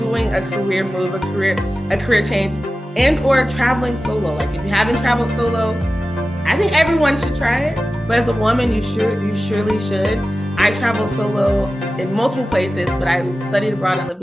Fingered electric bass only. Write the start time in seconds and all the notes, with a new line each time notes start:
Already playing: C3
1.23 G2
1.93 G1
2.11 D2
2.99 D2
4.05 D2
4.94 D2
5.46 F2
6.87 D2
7.58 A1
7.76 A1
8.64 G2
9.70 G2
10.59 G2
11.11 C3
12.52 G2
12.87 C3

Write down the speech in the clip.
doing a career move, a career, a career change, and or traveling solo. Like if you haven't traveled solo, I think everyone should try it. But as a woman, you sure you surely should. I traveled solo in multiple places, but I studied abroad and lived